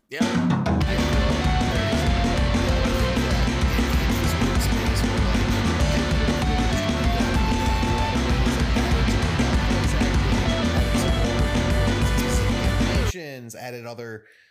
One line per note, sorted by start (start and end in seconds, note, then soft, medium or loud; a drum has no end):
0.20 snare medium
0.35 high tom medium
0.50 mid tom medium
0.66 floor tom loud
0.81 0.92 D2 loud
0.81 0.98 D3 loud
0.81 0.98 F#3 medium
0.81 0.98 A3 loud
0.81 0.97 D4 loud
0.81 1.58 F#4 medium
0.81 1.40 D5 medium
0.81 kick loud
0.81 crash medium
0.97 1.08 D2 medium
0.97 1.12 D3 medium
0.97 1.13 F#3 medium
0.97 1.15 A3 medium
0.97 1.14 D4 medium
0.97 snare loud
1.13 1.24 D2 medium
1.13 1.30 D3 medium
1.13 1.29 F#3 medium
1.13 1.29 A3 medium
1.13 1.29 D4 medium
1.13 kick loud
1.13 crash medium
1.29 1.39 D2 medium
1.29 1.44 D3 medium
1.29 1.45 F#3 medium
1.29 1.45 A3 medium
1.29 1.45 D4 medium
1.29 snare loud
1.41 1.55 D2 medium
1.41 1.62 D3 loud
1.41 1.71 F#5 loud
1.41 kick loud
1.41 crash medium
1.46 1.62 F#3 loud
1.46 1.61 A3 medium
1.46 1.61 D4 loud
1.59 1.72 A1 medium
1.59 1.77 F#3 medium
1.59 1.76 A3 medium
1.59 1.77 D4 loud
1.59 1.74 F#4 medium
1.59 snare loud
1.63 1.76 D3 medium
1.68 2.02 E5 loud
1.68 kick medium
1.75 1.86 G2 medium
1.75 1.93 D3 medium
1.75 1.93 F#3 medium
1.75 1.93 A3 medium
1.75 1.92 D4 medium
1.75 2.07 F#4 medium
1.75 kick medium
1.75 crash medium
1.92 2.03 D2 medium
1.92 2.07 D3 medium
1.92 2.07 F#3 medium
1.92 2.07 A3 medium
1.92 2.06 D4 medium
1.92 snare loud
2.02 2.16 F5 loud
2.06 2.18 F1 medium
2.06 2.23 F2 medium
2.06 2.23 C3 medium
2.06 2.23 F3 loud
2.06 2.23 A3 loud
2.06 2.82 F4 loud
2.06 kick loud
2.06 crash medium
2.11 2.23 C4 loud
2.17 2.34 F5 medium
2.23 2.33 F1 medium
2.23 2.38 F2 medium
2.23 2.39 C3 medium
2.23 2.39 F3 medium
2.23 2.39 A3 medium
2.23 2.40 C4 loud
2.23 snare loud
2.34 2.67 D5 medium
2.34 kick loud
2.34 crash medium
2.38 2.48 F1 medium
2.38 2.54 F2 medium
2.38 2.54 C3 medium
2.38 2.54 F3 medium
2.38 2.53 A3 medium
2.38 2.54 C4 medium
2.53 2.64 F1 medium
2.53 2.67 F2 medium
2.53 2.68 C3 medium
2.53 2.68 F3 medium
2.53 2.68 A3 medium
2.53 2.69 C4 medium
2.53 snare loud
2.67 2.80 F1 medium
2.67 2.84 F2 medium
2.67 2.84 C3 loud
2.67 2.83 F3 loud
2.67 2.83 A3 loud
2.67 2.83 C4 loud
2.67 3.11 C5 medium
2.67 kick loud
2.67 crash medium
2.83 2.95 F1 medium
2.83 3.00 F2 medium
2.83 3.00 C3 medium
2.83 3.00 F3 medium
2.83 3.01 A3 medium
2.83 3.01 C4 medium
2.83 2.98 F4 medium
2.83 snare loud
2.92 kick medium
2.99 3.11 B1 medium
2.99 3.15 F2 medium
2.99 3.15 C3 medium
2.99 3.15 F3 medium
2.99 3.15 A3 medium
2.99 3.16 C4 medium
2.99 3.15 F4 medium
2.99 kick medium
2.99 crash medium
3.16 3.27 C2 medium
3.16 3.32 C3 loud
3.16 3.33 G3 loud
3.16 3.32 C4 loud
3.16 3.31 E4 loud
3.16 snare loud
3.31 3.42 C2 medium
3.31 3.47 C3 medium
3.31 3.49 G3 medium
3.31 3.48 C4 loud
3.31 3.49 E4 loud
3.31 kick loud
3.31 crash medium
3.47 3.57 C2 medium
3.47 3.64 C3 medium
3.47 3.64 G3 medium
3.47 3.63 C4 loud
3.47 3.62 E4 loud
3.47 snare loud
3.61 3.73 C2 loud
3.61 3.79 G3 medium
3.61 3.79 C4 medium
3.61 3.80 E4 medium
3.61 kick loud
3.61 crash medium
3.66 3.78 C3 medium
3.78 3.89 C2 medium
3.78 3.95 C3 medium
3.78 3.95 G3 medium
3.78 3.94 C4 medium
3.78 3.93 E4 loud
3.78 snare loud
3.92 4.04 C2 medium
3.92 4.07 C3 medium
3.92 4.10 G3 medium
3.92 4.11 C4 loud
3.92 4.11 E4 loud
3.92 kick loud
3.92 crash medium
3.96 4.09 C3 medium
4.08 4.20 G1 medium
4.08 4.25 C3 medium
4.08 4.25 G3 medium
4.08 4.24 C4 medium
4.08 4.39 E4 medium
4.08 snare loud
4.12 4.24 E4 medium
4.16 kick medium
4.24 4.35 E2 medium
4.24 4.39 C3 medium
4.24 4.40 G3 medium
4.24 4.41 C4 medium
4.24 4.41 E4 medium
4.24 kick loud
4.24 crash medium
4.40 4.51 F#1 medium
4.40 4.55 C3 medium
4.40 4.55 G3 medium
4.40 4.56 C4 loud
4.40 4.56 E4 loud
4.40 snare loud
4.55 4.66 G1 medium
4.55 4.73 G2 loud
4.55 4.72 D3 loud
4.55 4.72 G3 loud
4.55 4.71 B3 loud
4.55 4.72 D4 loud
4.55 kick loud
4.55 crash medium
4.71 4.82 G1 medium
4.71 4.86 G2 medium
4.71 4.87 D3 medium
4.71 4.86 G3 medium
4.71 4.87 B3 loud
4.71 4.88 D4 loud
4.71 snare loud
4.86 4.97 G1 medium
4.86 5.02 G2 medium
4.86 5.02 D3 medium
4.86 5.02 G3 medium
4.86 5.01 B3 medium
4.86 5.01 D4 loud
4.86 kick loud
4.86 crash medium
5.02 5.13 G1 medium
5.02 5.17 G2 medium
5.02 5.17 D3 medium
5.02 5.18 G3 medium
5.02 5.18 B3 medium
5.02 5.19 D4 medium
5.02 snare loud
5.17 5.29 G1 medium
5.17 5.35 G2 medium
5.17 5.35 D3 medium
5.17 5.34 G3 loud
5.17 5.34 B3 loud
5.17 5.34 D4 loud
5.17 kick loud
5.17 crash medium
5.34 5.44 G1 medium
5.34 5.48 G2 medium
5.34 5.48 D3 medium
5.34 5.49 G3 medium
5.34 5.49 B3 medium
5.34 5.50 D4 medium
5.34 snare loud
5.41 kick medium
5.49 5.60 G1 medium
5.49 5.65 G2 medium
5.49 5.65 D3 medium
5.49 5.64 G3 medium
5.49 5.64 B3 medium
5.49 5.64 D4 medium
5.49 kick loud
5.49 snare medium
5.65 5.75 E2 medium
5.65 5.80 G2 medium
5.65 5.80 D3 medium
5.65 5.80 G3 medium
5.65 5.80 B3 medium
5.65 5.79 D4 medium
5.65 snare medium
5.80 5.91 D2 medium
5.80 5.96 D3 medium
5.80 5.95 F#3 medium
5.80 5.96 A3 loud
5.80 5.95 D4 loud
5.80 6.38 D5 medium
5.80 kick loud
5.80 crash loud
5.96 6.07 D2 medium
5.96 6.10 D3 medium
5.96 6.11 F#3 medium
5.96 6.12 A3 medium
5.96 6.12 D4 medium
5.96 snare loud
6.11 6.22 D2 medium
6.11 6.28 D3 medium
6.11 6.28 F#3 medium
6.11 6.27 A3 medium
6.11 6.26 D4 medium
6.11 kick loud
6.11 crash medium
6.27 6.37 D2 medium
6.27 6.42 D3 medium
6.27 6.42 F#3 medium
6.27 6.42 A3 medium
6.27 6.42 D4 medium
6.27 snare loud
6.42 6.53 D2 medium
6.42 6.58 D3 medium
6.42 6.57 F#3 loud
6.42 6.57 A3 loud
6.42 6.56 D4 loud
6.42 6.71 F#5 medium
6.42 kick loud
6.42 crash medium
6.58 6.69 A1 medium
6.58 6.72 D3 medium
6.58 6.72 F#3 medium
6.58 6.73 A3 medium
6.58 6.73 D4 medium
6.58 snare loud
6.65 kick medium
6.72 6.84 G2 medium
6.72 6.89 D3 medium
6.72 6.89 F#3 medium
6.72 6.89 A3 medium
6.72 6.88 D4 medium
6.72 7.05 E5 medium
6.72 kick loud
6.72 crash medium
6.89 7.06 D2 medium
6.89 7.04 D3 medium
6.89 7.04 F#3 medium
6.89 7.04 A3 medium
6.89 7.04 D4 medium
6.89 snare loud
7.04 7.15 F1 medium
7.04 7.20 F2 medium
7.04 7.20 C3 loud
7.04 7.19 F3 loud
7.04 7.19 A3 loud
7.04 7.19 C4 loud
7.04 7.20 F5 loud
7.04 kick loud
7.04 crash medium
7.20 7.31 F1 medium
7.20 7.34 F2 medium
7.20 7.35 C3 medium
7.20 7.35 F3 medium
7.20 7.35 A3 medium
7.20 7.36 C4 medium
7.20 7.36 G5 loud
7.20 snare loud
7.34 7.46 F1 medium
7.34 7.51 F2 medium
7.34 7.50 C3 medium
7.34 7.50 F3 medium
7.34 7.50 A3 medium
7.34 7.50 C4 loud
7.34 7.68 A5 loud
7.34 kick loud
7.34 crash medium
7.50 7.63 F1 medium
7.50 7.66 F2 medium
7.50 7.66 C3 medium
7.50 7.67 F3 medium
7.50 7.67 A3 medium
7.50 7.67 C4 medium
7.50 snare loud
7.66 7.78 F1 medium
7.66 7.83 F2 medium
7.66 7.82 C3 medium
7.66 7.82 F3 loud
7.66 7.82 A3 loud
7.66 7.82 C4 loud
7.66 kick loud
7.66 crash medium
7.70 8.12 A5 medium
7.83 7.93 F1 medium
7.83 7.96 F2 medium
7.83 7.96 C3 medium
7.83 7.97 F3 medium
7.83 7.97 A3 medium
7.83 7.97 C4 loud
7.83 snare loud
7.90 kick medium
7.97 8.09 F1 medium
7.97 8.12 F2 medium
7.97 8.12 C3 medium
7.97 8.13 F3 medium
7.97 8.13 A3 medium
7.97 8.13 C4 medium
7.97 kick loud
7.97 crash medium
8.14 8.24 C2 medium
8.14 8.30 C3 loud
8.14 8.31 G3 loud
8.14 8.30 C4 loud
8.14 8.29 E4 loud
8.14 snare loud
8.30 8.40 C2 loud
8.30 8.45 C3 medium
8.30 8.45 G3 medium
8.30 8.45 C4 loud
8.30 8.46 E4 loud
8.30 kick loud
8.30 crash medium
8.44 8.55 C2 medium
8.44 8.61 C3 medium
8.44 8.62 G3 medium
8.44 8.61 C4 medium
8.44 8.60 E4 loud
8.44 snare loud
8.60 8.71 C2 loud
8.60 8.75 C3 medium
8.60 8.77 G3 medium
8.60 8.76 C4 medium
8.60 8.77 E4 loud
8.60 kick loud
8.60 crash medium
8.75 8.86 C2 medium
8.75 8.92 C3 medium
8.75 8.93 G3 medium
8.75 8.92 C4 medium
8.75 8.91 E4 medium
8.75 snare loud
8.91 9.02 C2 medium
8.91 9.06 C3 medium
8.91 9.07 G3 medium
8.91 9.07 C4 medium
8.91 9.07 E4 loud
8.91 kick loud
8.91 crash medium
9.07 9.18 G1 medium
9.07 9.22 C3 medium
9.07 9.22 G3 medium
9.07 9.21 C4 loud
9.07 9.20 E4 loud
9.07 snare loud
9.14 kick medium
9.22 9.33 E2 medium
9.22 9.36 C3 medium
9.22 9.38 G3 medium
9.22 9.38 C4 medium
9.22 9.38 E4 medium
9.22 kick loud
9.22 crash medium
9.37 9.48 C2 medium
9.37 9.52 C3 loud
9.37 9.53 G3 medium
9.37 9.53 C4 loud
9.37 9.53 E4 loud
9.37 snare loud
9.53 9.64 G1 loud
9.53 9.69 G2 medium
9.53 9.68 D3 medium
9.53 9.68 G3 loud
9.53 9.68 B3 loud
9.53 9.67 D4 loud
9.53 kick loud
9.53 crash medium
9.68 9.80 G1 medium
9.68 9.84 G2 medium
9.68 9.84 D3 medium
9.68 9.85 G3 medium
9.68 9.85 B3 medium
9.68 9.85 D4 loud
9.68 snare loud
9.84 9.95 G1 medium
9.84 9.99 G2 medium
9.84 9.99 D3 medium
9.84 9.98 G3 medium
9.84 9.98 B3 medium
9.84 9.98 D4 medium
9.84 kick loud
9.84 crash medium
9.99 10.11 G1 medium
9.99 10.13 G2 medium
9.99 10.13 D3 medium
9.99 10.14 G3 medium
9.99 10.14 B3 medium
9.99 10.15 D4 medium
9.99 snare loud
10.14 10.25 G1 medium
10.14 10.32 G2 loud
10.14 10.31 D3 loud
10.14 10.30 G3 medium
10.14 10.30 B3 loud
10.14 10.29 D4 loud
10.14 kick loud
10.14 crash medium
10.30 10.42 G1 medium
10.30 10.45 G2 medium
10.30 10.45 D3 medium
10.30 10.45 G3 medium
10.30 10.46 B3 medium
10.30 10.46 D4 medium
10.30 snare loud
10.38 kick medium
10.46 10.57 G1 medium
10.46 10.61 G2 medium
10.46 10.61 D3 medium
10.46 10.60 G3 medium
10.46 10.60 B3 medium
10.46 10.60 D4 medium
10.46 10.62 E5 loud
10.46 kick loud
10.46 snare medium
10.61 10.78 E2 medium
10.61 10.75 G2 medium
10.61 10.76 D3 medium
10.61 10.77 G3 medium
10.61 10.76 B3 medium
10.61 10.76 D4 medium
10.61 10.76 D5 medium
10.61 snare medium
10.77 10.91 G1 medium
10.77 10.94 G2 medium
10.77 10.93 D3 medium
10.77 10.93 G3 medium
10.77 10.93 B3 loud
10.77 10.92 D4 loud
10.77 10.99 D5 loud
10.77 kick loud
10.77 open hi-hat medium
10.93 11.07 G1 medium
10.93 11.08 G2 medium
10.93 11.07 D3 medium
10.93 11.08 G3 medium
10.93 11.08 B3 medium
10.93 11.09 D4 medium
10.93 snare loud
11.02 11.23 E5 medium
11.08 11.23 G1 medium
11.08 11.24 G2 medium
11.08 11.24 D3 medium
11.08 11.23 G3 medium
11.08 11.24 B3 medium
11.08 11.23 D4 medium
11.08 kick loud
11.08 open hi-hat medium
11.24 11.38 G1 medium
11.24 11.39 G2 medium
11.24 11.39 D3 medium
11.24 11.39 G3 medium
11.24 11.41 B3 medium
11.24 11.40 D4 medium
11.24 11.89 D5 medium
11.24 snare loud
11.39 11.53 G1 medium
11.39 11.55 G2 medium
11.39 11.55 D3 loud
11.39 11.55 G3 medium
11.39 11.54 B3 medium
11.39 11.54 D4 loud
11.39 kick loud
11.39 open hi-hat medium
11.55 11.70 E1 medium
11.55 11.69 G2 medium
11.55 11.69 D3 medium
11.55 11.70 G3 medium
11.55 11.71 B3 medium
11.55 11.70 D4 medium
11.55 snare loud
11.70 11.85 G1 medium
11.70 11.86 G2 medium
11.70 11.86 D3 medium
11.70 11.86 G3 medium
11.70 11.86 B3 medium
11.70 11.85 D4 medium
11.70 kick loud
11.70 open hi-hat medium
11.86 12.01 G1 medium
11.86 12.01 G2 medium
11.86 12.02 D3 medium
11.86 12.03 G3 medium
11.86 12.03 B3 medium
11.86 12.03 D4 loud
11.86 12.02 B4 medium
11.86 snare loud
12.01 12.15 G1 medium
12.01 12.18 G2 medium
12.01 12.18 D3 loud
12.01 12.18 G3 loud
12.01 12.18 B3 loud
12.01 12.17 D4 loud
12.01 12.51 B4 medium
12.01 kick loud
12.01 open hi-hat medium
12.16 12.31 G1 medium
12.16 12.33 G2 medium
12.16 12.33 D3 medium
12.16 12.34 G3 medium
12.16 12.35 B3 medium
12.16 12.34 D4 loud
12.16 snare loud
12.32 12.47 G1 medium
12.32 12.51 G2 medium
12.32 12.50 D3 medium
12.32 12.50 G3 medium
12.32 12.50 B3 medium
12.32 12.49 D4 medium
12.32 kick loud
12.32 open hi-hat medium
12.49 12.63 G1 medium
12.49 12.64 G2 medium
12.49 12.65 D3 medium
12.49 12.65 G3 medium
12.49 12.67 B3 medium
12.49 12.66 D4 medium
12.49 13.09 D5 medium
12.49 snare loud
12.64 12.78 G1 medium
12.64 12.81 G2 medium
12.64 12.81 D3 medium
12.64 12.81 G3 medium
12.64 12.81 B3 loud
12.64 12.79 D4 loud
12.64 kick loud
12.64 open hi-hat medium
12.80 12.94 G1 medium
12.80 12.94 G2 medium
12.80 12.95 D3 medium
12.80 12.94 G3 medium
12.80 12.96 B3 medium
12.80 12.96 D4 medium
12.80 snare loud
12.95 13.09 G1 medium
12.95 13.10 G2 medium
12.95 13.10 D3 medium
12.95 13.10 G3 medium
12.95 13.11 B3 medium
12.95 13.11 D4 medium
12.95 kick loud
12.95 open hi-hat medium